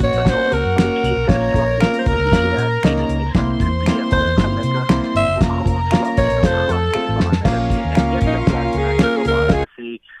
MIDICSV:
0, 0, Header, 1, 7, 480
1, 0, Start_track
1, 0, Key_signature, -5, "minor"
1, 0, Tempo, 513259
1, 1209, Time_signature, 4, 2, 24, 8
1, 9022, End_track
2, 0, Start_track
2, 0, Title_t, "Violin section"
2, 0, Program_c, 0, 48
2, 0, Note_on_c, 0, 66, 80
2, 0, Note_on_c, 0, 78, 83
2, 1165, Note_off_c, 0, 78, 0
2, 1169, Note_off_c, 0, 66, 0
2, 1197, Note_on_c, 0, 70, 80
2, 1201, Note_on_c, 0, 82, 89
2, 3086, Note_off_c, 0, 70, 0
2, 3088, Note_off_c, 0, 82, 0
2, 3141, Note_on_c, 0, 84, 89
2, 3143, Note_on_c, 0, 72, 75
2, 5018, Note_off_c, 0, 84, 0
2, 5019, Note_off_c, 0, 72, 0
2, 5058, Note_on_c, 0, 70, 74
2, 5058, Note_on_c, 0, 82, 83
2, 5995, Note_off_c, 0, 70, 0
2, 5995, Note_off_c, 0, 82, 0
2, 6012, Note_on_c, 0, 69, 78
2, 6013, Note_on_c, 0, 81, 79
2, 6952, Note_off_c, 0, 69, 0
2, 6953, Note_off_c, 0, 81, 0
2, 6977, Note_on_c, 0, 61, 77
2, 6978, Note_on_c, 0, 70, 75
2, 6979, Note_on_c, 0, 77, 88
2, 8856, Note_off_c, 0, 61, 0
2, 8857, Note_off_c, 0, 70, 0
2, 8858, Note_off_c, 0, 77, 0
2, 8877, Note_on_c, 0, 73, 79
2, 8882, Note_on_c, 0, 80, 92
2, 8884, Note_on_c, 0, 65, 73
2, 9022, Note_off_c, 0, 65, 0
2, 9022, Note_off_c, 0, 73, 0
2, 9022, Note_off_c, 0, 80, 0
2, 9022, End_track
3, 0, Start_track
3, 0, Title_t, "Alto saxophone"
3, 0, Program_c, 1, 65
3, 30, Note_on_c, 1, 73, 96
3, 274, Note_on_c, 1, 72, 105
3, 288, Note_off_c, 1, 73, 0
3, 494, Note_on_c, 1, 70, 90
3, 508, Note_off_c, 1, 72, 0
3, 731, Note_off_c, 1, 70, 0
3, 737, Note_on_c, 1, 70, 92
3, 1201, Note_on_c, 1, 73, 111
3, 1215, Note_off_c, 1, 70, 0
3, 1685, Note_off_c, 1, 73, 0
3, 1690, Note_on_c, 1, 70, 80
3, 1852, Note_off_c, 1, 70, 0
3, 1858, Note_on_c, 1, 72, 57
3, 1940, Note_on_c, 1, 70, 94
3, 1954, Note_off_c, 1, 72, 0
3, 2895, Note_off_c, 1, 70, 0
3, 3858, Note_on_c, 1, 72, 99
3, 4077, Note_off_c, 1, 72, 0
3, 4830, Note_on_c, 1, 76, 95
3, 5044, Note_off_c, 1, 76, 0
3, 5778, Note_on_c, 1, 73, 107
3, 6035, Note_on_c, 1, 72, 94
3, 6049, Note_off_c, 1, 73, 0
3, 6281, Note_on_c, 1, 69, 85
3, 6295, Note_off_c, 1, 72, 0
3, 6746, Note_off_c, 1, 69, 0
3, 7729, Note_on_c, 1, 63, 85
3, 7848, Note_on_c, 1, 65, 82
3, 7862, Note_off_c, 1, 63, 0
3, 8069, Note_off_c, 1, 65, 0
3, 8083, Note_on_c, 1, 65, 80
3, 8208, Note_on_c, 1, 68, 89
3, 8222, Note_off_c, 1, 65, 0
3, 8429, Note_off_c, 1, 68, 0
3, 8447, Note_on_c, 1, 70, 94
3, 8574, Note_on_c, 1, 68, 89
3, 8588, Note_off_c, 1, 70, 0
3, 8670, Note_off_c, 1, 68, 0
3, 8675, Note_on_c, 1, 70, 98
3, 8912, Note_on_c, 1, 68, 100
3, 8926, Note_off_c, 1, 70, 0
3, 9022, Note_off_c, 1, 68, 0
3, 9022, End_track
4, 0, Start_track
4, 0, Title_t, "Upright piano"
4, 0, Program_c, 2, 0
4, 230, Note_on_c, 2, 58, 66
4, 232, Note_on_c, 2, 66, 74
4, 235, Note_on_c, 2, 61, 58
4, 524, Note_off_c, 2, 58, 0
4, 525, Note_off_c, 2, 66, 0
4, 527, Note_off_c, 2, 61, 0
4, 709, Note_on_c, 2, 61, 70
4, 711, Note_on_c, 2, 58, 71
4, 711, Note_on_c, 2, 66, 78
4, 1004, Note_off_c, 2, 61, 0
4, 1005, Note_off_c, 2, 58, 0
4, 1005, Note_off_c, 2, 66, 0
4, 1194, Note_on_c, 2, 58, 73
4, 1194, Note_on_c, 2, 61, 65
4, 1200, Note_on_c, 2, 65, 80
4, 1487, Note_off_c, 2, 58, 0
4, 1487, Note_off_c, 2, 61, 0
4, 1489, Note_off_c, 2, 65, 0
4, 1691, Note_on_c, 2, 58, 72
4, 1691, Note_on_c, 2, 61, 64
4, 1693, Note_on_c, 2, 65, 80
4, 1975, Note_off_c, 2, 58, 0
4, 1975, Note_off_c, 2, 61, 0
4, 1976, Note_off_c, 2, 65, 0
4, 2168, Note_on_c, 2, 61, 64
4, 2175, Note_on_c, 2, 58, 66
4, 2175, Note_on_c, 2, 65, 73
4, 2453, Note_off_c, 2, 61, 0
4, 2457, Note_off_c, 2, 58, 0
4, 2457, Note_off_c, 2, 65, 0
4, 2656, Note_on_c, 2, 63, 104
4, 2658, Note_on_c, 2, 61, 85
4, 2660, Note_on_c, 2, 58, 88
4, 2938, Note_off_c, 2, 63, 0
4, 2939, Note_off_c, 2, 61, 0
4, 2940, Note_off_c, 2, 58, 0
4, 3136, Note_on_c, 2, 60, 73
4, 3139, Note_on_c, 2, 58, 86
4, 3140, Note_on_c, 2, 64, 97
4, 3418, Note_off_c, 2, 60, 0
4, 3419, Note_off_c, 2, 58, 0
4, 3420, Note_off_c, 2, 64, 0
4, 3618, Note_on_c, 2, 64, 88
4, 3619, Note_on_c, 2, 60, 76
4, 3624, Note_on_c, 2, 58, 81
4, 3899, Note_off_c, 2, 60, 0
4, 3899, Note_off_c, 2, 64, 0
4, 3902, Note_off_c, 2, 58, 0
4, 4095, Note_on_c, 2, 58, 69
4, 4095, Note_on_c, 2, 60, 60
4, 4100, Note_on_c, 2, 64, 79
4, 4377, Note_off_c, 2, 58, 0
4, 4377, Note_off_c, 2, 60, 0
4, 4380, Note_off_c, 2, 64, 0
4, 4575, Note_on_c, 2, 64, 99
4, 4579, Note_on_c, 2, 58, 85
4, 4580, Note_on_c, 2, 60, 83
4, 4857, Note_off_c, 2, 64, 0
4, 4859, Note_off_c, 2, 58, 0
4, 4859, Note_off_c, 2, 60, 0
4, 5051, Note_on_c, 2, 65, 85
4, 5053, Note_on_c, 2, 58, 73
4, 5053, Note_on_c, 2, 61, 65
4, 5335, Note_off_c, 2, 65, 0
4, 5336, Note_off_c, 2, 58, 0
4, 5336, Note_off_c, 2, 61, 0
4, 5531, Note_on_c, 2, 61, 83
4, 5534, Note_on_c, 2, 65, 91
4, 5536, Note_on_c, 2, 58, 84
4, 5815, Note_off_c, 2, 61, 0
4, 5817, Note_off_c, 2, 65, 0
4, 5818, Note_off_c, 2, 58, 0
4, 6017, Note_on_c, 2, 57, 67
4, 6018, Note_on_c, 2, 65, 83
4, 6019, Note_on_c, 2, 60, 67
4, 6298, Note_off_c, 2, 57, 0
4, 6298, Note_off_c, 2, 65, 0
4, 6299, Note_off_c, 2, 60, 0
4, 6495, Note_on_c, 2, 60, 73
4, 6496, Note_on_c, 2, 65, 80
4, 6497, Note_on_c, 2, 57, 76
4, 6777, Note_off_c, 2, 60, 0
4, 6778, Note_off_c, 2, 57, 0
4, 6778, Note_off_c, 2, 65, 0
4, 6965, Note_on_c, 2, 61, 96
4, 6967, Note_on_c, 2, 65, 116
4, 6968, Note_on_c, 2, 58, 105
4, 7252, Note_off_c, 2, 61, 0
4, 7253, Note_off_c, 2, 65, 0
4, 7254, Note_off_c, 2, 58, 0
4, 7444, Note_on_c, 2, 65, 90
4, 7445, Note_on_c, 2, 61, 72
4, 7452, Note_on_c, 2, 58, 86
4, 7732, Note_off_c, 2, 61, 0
4, 7732, Note_off_c, 2, 65, 0
4, 7736, Note_off_c, 2, 58, 0
4, 7918, Note_on_c, 2, 61, 63
4, 7922, Note_on_c, 2, 65, 74
4, 7923, Note_on_c, 2, 58, 67
4, 8209, Note_off_c, 2, 61, 0
4, 8211, Note_off_c, 2, 58, 0
4, 8211, Note_off_c, 2, 65, 0
4, 8401, Note_on_c, 2, 58, 76
4, 8404, Note_on_c, 2, 61, 69
4, 8405, Note_on_c, 2, 65, 84
4, 8691, Note_off_c, 2, 58, 0
4, 8692, Note_off_c, 2, 61, 0
4, 8693, Note_off_c, 2, 65, 0
4, 8870, Note_on_c, 2, 65, 106
4, 8871, Note_on_c, 2, 56, 92
4, 8875, Note_on_c, 2, 61, 83
4, 9022, Note_off_c, 2, 56, 0
4, 9022, Note_off_c, 2, 61, 0
4, 9022, Note_off_c, 2, 65, 0
4, 9022, End_track
5, 0, Start_track
5, 0, Title_t, "Fingered electric bass"
5, 0, Program_c, 3, 33
5, 1, Note_on_c, 3, 33, 76
5, 93, Note_off_c, 3, 33, 0
5, 129, Note_on_c, 3, 34, 77
5, 306, Note_off_c, 3, 34, 0
5, 487, Note_on_c, 3, 37, 89
5, 577, Note_off_c, 3, 37, 0
5, 601, Note_on_c, 3, 42, 80
5, 693, Note_off_c, 3, 42, 0
5, 726, Note_on_c, 3, 30, 92
5, 816, Note_off_c, 3, 30, 0
5, 966, Note_on_c, 3, 36, 90
5, 1056, Note_off_c, 3, 36, 0
5, 1087, Note_on_c, 3, 35, 76
5, 1177, Note_off_c, 3, 35, 0
5, 1207, Note_on_c, 3, 34, 93
5, 1385, Note_off_c, 3, 34, 0
5, 1443, Note_on_c, 3, 34, 82
5, 1712, Note_off_c, 3, 34, 0
5, 1931, Note_on_c, 3, 37, 85
5, 2019, Note_off_c, 3, 37, 0
5, 2046, Note_on_c, 3, 37, 80
5, 2136, Note_off_c, 3, 37, 0
5, 2171, Note_on_c, 3, 41, 92
5, 2348, Note_off_c, 3, 41, 0
5, 2405, Note_on_c, 3, 46, 91
5, 2584, Note_off_c, 3, 46, 0
5, 2652, Note_on_c, 3, 37, 87
5, 2829, Note_off_c, 3, 37, 0
5, 2888, Note_on_c, 3, 37, 91
5, 3066, Note_off_c, 3, 37, 0
5, 3130, Note_on_c, 3, 36, 98
5, 3307, Note_off_c, 3, 36, 0
5, 3364, Note_on_c, 3, 40, 84
5, 3632, Note_off_c, 3, 40, 0
5, 3856, Note_on_c, 3, 38, 84
5, 3943, Note_off_c, 3, 38, 0
5, 3977, Note_on_c, 3, 40, 81
5, 4063, Note_off_c, 3, 40, 0
5, 4091, Note_on_c, 3, 31, 94
5, 4268, Note_off_c, 3, 31, 0
5, 4334, Note_on_c, 3, 48, 92
5, 4510, Note_off_c, 3, 48, 0
5, 4572, Note_on_c, 3, 36, 92
5, 4660, Note_off_c, 3, 36, 0
5, 4812, Note_on_c, 3, 31, 91
5, 4900, Note_off_c, 3, 31, 0
5, 4938, Note_on_c, 3, 30, 75
5, 5024, Note_off_c, 3, 30, 0
5, 5059, Note_on_c, 3, 29, 97
5, 5233, Note_off_c, 3, 29, 0
5, 5291, Note_on_c, 3, 29, 92
5, 5557, Note_off_c, 3, 29, 0
5, 5777, Note_on_c, 3, 34, 91
5, 5863, Note_off_c, 3, 34, 0
5, 5904, Note_on_c, 3, 34, 80
5, 5987, Note_off_c, 3, 34, 0
5, 6016, Note_on_c, 3, 29, 103
5, 6191, Note_off_c, 3, 29, 0
5, 6260, Note_on_c, 3, 41, 86
5, 6434, Note_off_c, 3, 41, 0
5, 6628, Note_on_c, 3, 33, 79
5, 6710, Note_off_c, 3, 33, 0
5, 6735, Note_on_c, 3, 41, 89
5, 6911, Note_off_c, 3, 41, 0
5, 6967, Note_on_c, 3, 34, 97
5, 7234, Note_off_c, 3, 34, 0
5, 7338, Note_on_c, 3, 39, 76
5, 7424, Note_off_c, 3, 39, 0
5, 7453, Note_on_c, 3, 37, 89
5, 7629, Note_off_c, 3, 37, 0
5, 7687, Note_on_c, 3, 34, 78
5, 7866, Note_off_c, 3, 34, 0
5, 7922, Note_on_c, 3, 36, 82
5, 8103, Note_off_c, 3, 36, 0
5, 8175, Note_on_c, 3, 37, 84
5, 8439, Note_off_c, 3, 37, 0
5, 8654, Note_on_c, 3, 37, 87
5, 8741, Note_off_c, 3, 37, 0
5, 8777, Note_on_c, 3, 38, 77
5, 8863, Note_off_c, 3, 38, 0
5, 9022, End_track
6, 0, Start_track
6, 0, Title_t, "Muted fingered electric bass strokes"
6, 6505, Note_on_c, 9, 29, 50
6, 6598, Note_off_c, 9, 29, 0
6, 9022, End_track
7, 0, Start_track
7, 0, Title_t, "Drums"
7, 4, Note_on_c, 9, 36, 87
7, 97, Note_off_c, 9, 36, 0
7, 122, Note_on_c, 9, 42, 49
7, 216, Note_off_c, 9, 42, 0
7, 241, Note_on_c, 9, 36, 86
7, 248, Note_on_c, 9, 38, 109
7, 250, Note_on_c, 9, 42, 97
7, 335, Note_off_c, 9, 36, 0
7, 342, Note_off_c, 9, 38, 0
7, 343, Note_off_c, 9, 42, 0
7, 485, Note_on_c, 9, 42, 64
7, 578, Note_off_c, 9, 42, 0
7, 732, Note_on_c, 9, 26, 98
7, 734, Note_on_c, 9, 42, 78
7, 737, Note_on_c, 9, 38, 101
7, 825, Note_off_c, 9, 26, 0
7, 828, Note_off_c, 9, 42, 0
7, 830, Note_off_c, 9, 38, 0
7, 976, Note_on_c, 9, 42, 68
7, 1070, Note_off_c, 9, 42, 0
7, 1205, Note_on_c, 9, 36, 102
7, 1210, Note_on_c, 9, 42, 73
7, 1216, Note_on_c, 9, 38, 102
7, 1299, Note_off_c, 9, 36, 0
7, 1303, Note_off_c, 9, 42, 0
7, 1309, Note_off_c, 9, 38, 0
7, 1442, Note_on_c, 9, 36, 75
7, 1457, Note_on_c, 9, 42, 63
7, 1536, Note_off_c, 9, 36, 0
7, 1551, Note_off_c, 9, 42, 0
7, 1687, Note_on_c, 9, 26, 91
7, 1699, Note_on_c, 9, 42, 69
7, 1705, Note_on_c, 9, 38, 95
7, 1781, Note_off_c, 9, 26, 0
7, 1793, Note_off_c, 9, 42, 0
7, 1799, Note_off_c, 9, 38, 0
7, 1811, Note_on_c, 9, 42, 50
7, 1905, Note_off_c, 9, 42, 0
7, 1925, Note_on_c, 9, 42, 60
7, 1929, Note_on_c, 9, 36, 89
7, 2018, Note_off_c, 9, 42, 0
7, 2023, Note_off_c, 9, 36, 0
7, 2168, Note_on_c, 9, 36, 81
7, 2179, Note_on_c, 9, 38, 119
7, 2181, Note_on_c, 9, 42, 93
7, 2262, Note_off_c, 9, 36, 0
7, 2273, Note_off_c, 9, 38, 0
7, 2274, Note_off_c, 9, 42, 0
7, 2416, Note_on_c, 9, 42, 68
7, 2510, Note_off_c, 9, 42, 0
7, 2648, Note_on_c, 9, 26, 92
7, 2659, Note_on_c, 9, 42, 79
7, 2661, Note_on_c, 9, 38, 100
7, 2741, Note_off_c, 9, 26, 0
7, 2752, Note_off_c, 9, 42, 0
7, 2754, Note_off_c, 9, 38, 0
7, 2771, Note_on_c, 9, 38, 32
7, 2864, Note_off_c, 9, 38, 0
7, 2894, Note_on_c, 9, 42, 68
7, 2987, Note_off_c, 9, 42, 0
7, 3129, Note_on_c, 9, 42, 84
7, 3130, Note_on_c, 9, 36, 100
7, 3135, Note_on_c, 9, 38, 105
7, 3222, Note_off_c, 9, 42, 0
7, 3223, Note_off_c, 9, 36, 0
7, 3228, Note_off_c, 9, 38, 0
7, 3366, Note_on_c, 9, 36, 82
7, 3374, Note_on_c, 9, 42, 66
7, 3460, Note_off_c, 9, 36, 0
7, 3468, Note_off_c, 9, 42, 0
7, 3612, Note_on_c, 9, 26, 89
7, 3617, Note_on_c, 9, 42, 71
7, 3622, Note_on_c, 9, 38, 90
7, 3706, Note_off_c, 9, 26, 0
7, 3710, Note_off_c, 9, 42, 0
7, 3716, Note_off_c, 9, 38, 0
7, 3843, Note_on_c, 9, 42, 65
7, 3854, Note_on_c, 9, 36, 89
7, 3937, Note_off_c, 9, 42, 0
7, 3947, Note_off_c, 9, 36, 0
7, 4092, Note_on_c, 9, 36, 84
7, 4096, Note_on_c, 9, 38, 112
7, 4097, Note_on_c, 9, 42, 92
7, 4186, Note_off_c, 9, 36, 0
7, 4190, Note_off_c, 9, 38, 0
7, 4191, Note_off_c, 9, 42, 0
7, 4330, Note_on_c, 9, 42, 70
7, 4424, Note_off_c, 9, 42, 0
7, 4575, Note_on_c, 9, 26, 98
7, 4578, Note_on_c, 9, 42, 84
7, 4580, Note_on_c, 9, 38, 110
7, 4668, Note_off_c, 9, 26, 0
7, 4671, Note_off_c, 9, 42, 0
7, 4673, Note_off_c, 9, 38, 0
7, 4699, Note_on_c, 9, 38, 32
7, 4793, Note_off_c, 9, 38, 0
7, 4823, Note_on_c, 9, 42, 73
7, 4916, Note_off_c, 9, 42, 0
7, 5056, Note_on_c, 9, 36, 103
7, 5058, Note_on_c, 9, 42, 81
7, 5064, Note_on_c, 9, 38, 98
7, 5150, Note_off_c, 9, 36, 0
7, 5152, Note_off_c, 9, 42, 0
7, 5158, Note_off_c, 9, 38, 0
7, 5290, Note_on_c, 9, 36, 79
7, 5302, Note_on_c, 9, 42, 64
7, 5384, Note_off_c, 9, 36, 0
7, 5396, Note_off_c, 9, 42, 0
7, 5525, Note_on_c, 9, 26, 92
7, 5545, Note_on_c, 9, 42, 71
7, 5550, Note_on_c, 9, 38, 95
7, 5619, Note_off_c, 9, 26, 0
7, 5638, Note_off_c, 9, 42, 0
7, 5644, Note_off_c, 9, 38, 0
7, 5655, Note_on_c, 9, 42, 54
7, 5748, Note_off_c, 9, 42, 0
7, 5771, Note_on_c, 9, 42, 65
7, 5776, Note_on_c, 9, 36, 89
7, 5865, Note_off_c, 9, 42, 0
7, 5870, Note_off_c, 9, 36, 0
7, 5891, Note_on_c, 9, 42, 49
7, 5985, Note_off_c, 9, 42, 0
7, 6012, Note_on_c, 9, 36, 86
7, 6018, Note_on_c, 9, 38, 112
7, 6019, Note_on_c, 9, 42, 94
7, 6106, Note_off_c, 9, 36, 0
7, 6111, Note_off_c, 9, 38, 0
7, 6113, Note_off_c, 9, 42, 0
7, 6257, Note_on_c, 9, 42, 66
7, 6351, Note_off_c, 9, 42, 0
7, 6486, Note_on_c, 9, 26, 100
7, 6580, Note_off_c, 9, 26, 0
7, 6732, Note_on_c, 9, 38, 86
7, 6825, Note_off_c, 9, 38, 0
7, 6849, Note_on_c, 9, 38, 88
7, 6943, Note_off_c, 9, 38, 0
7, 6967, Note_on_c, 9, 36, 110
7, 6969, Note_on_c, 9, 49, 92
7, 6974, Note_on_c, 9, 38, 95
7, 7060, Note_off_c, 9, 36, 0
7, 7062, Note_off_c, 9, 49, 0
7, 7068, Note_off_c, 9, 38, 0
7, 7202, Note_on_c, 9, 36, 78
7, 7212, Note_on_c, 9, 42, 61
7, 7295, Note_off_c, 9, 36, 0
7, 7306, Note_off_c, 9, 42, 0
7, 7437, Note_on_c, 9, 26, 90
7, 7450, Note_on_c, 9, 42, 71
7, 7456, Note_on_c, 9, 38, 98
7, 7531, Note_off_c, 9, 26, 0
7, 7544, Note_off_c, 9, 42, 0
7, 7549, Note_off_c, 9, 38, 0
7, 7675, Note_on_c, 9, 42, 62
7, 7685, Note_on_c, 9, 36, 87
7, 7769, Note_off_c, 9, 42, 0
7, 7779, Note_off_c, 9, 36, 0
7, 7922, Note_on_c, 9, 36, 82
7, 7923, Note_on_c, 9, 38, 119
7, 7924, Note_on_c, 9, 42, 94
7, 8015, Note_off_c, 9, 36, 0
7, 8017, Note_off_c, 9, 38, 0
7, 8018, Note_off_c, 9, 42, 0
7, 8161, Note_on_c, 9, 42, 66
7, 8255, Note_off_c, 9, 42, 0
7, 8406, Note_on_c, 9, 42, 76
7, 8408, Note_on_c, 9, 26, 94
7, 8408, Note_on_c, 9, 38, 104
7, 8499, Note_off_c, 9, 42, 0
7, 8502, Note_off_c, 9, 26, 0
7, 8502, Note_off_c, 9, 38, 0
7, 8649, Note_on_c, 9, 42, 73
7, 8742, Note_off_c, 9, 42, 0
7, 8877, Note_on_c, 9, 42, 78
7, 8882, Note_on_c, 9, 38, 101
7, 8883, Note_on_c, 9, 36, 108
7, 8970, Note_off_c, 9, 42, 0
7, 8976, Note_off_c, 9, 36, 0
7, 8976, Note_off_c, 9, 38, 0
7, 9022, End_track
0, 0, End_of_file